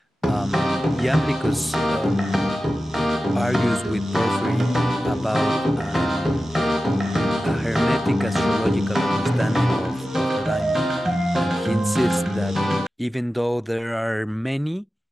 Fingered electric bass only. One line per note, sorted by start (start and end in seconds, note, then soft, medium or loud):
0.24 0.72 C2 loud
0.84 1.08 D#2 loud
1.14 1.26 D#2 medium
1.44 1.92 D#2 loud
2.04 2.28 G2 loud
2.34 2.46 G2 medium
2.64 3.13 D#2 loud
3.25 3.49 G2 loud
3.55 3.67 G2 medium
3.85 4.33 G2 loud
4.46 4.70 B2 loud
4.75 4.87 B2 medium
5.06 5.54 C2 loud
5.66 5.90 D#2 loud
5.95 6.07 D#2 medium
6.25 6.73 D#2 loud
6.86 7.10 G2 loud
7.16 7.28 G2 loud
7.46 7.94 D#2 loud
8.05 8.30 G2 loud
8.36 8.48 G2 medium
8.66 9.14 G2 loud
9.25 9.49 B2 loud
9.56 9.68 B2 medium
9.85 10.33 C2 loud
10.45 10.69 D#2 loud
10.76 11.00 C2 medium
11.05 11.54 F2 loud
11.66 11.90 G#2 loud
11.96 12.20 F2 medium
12.26 12.74 G2 loud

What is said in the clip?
Um, Iamblichus um, argues with Porphyry about an a hermetic astrological understanding of of the daimon and he insists that even though there are many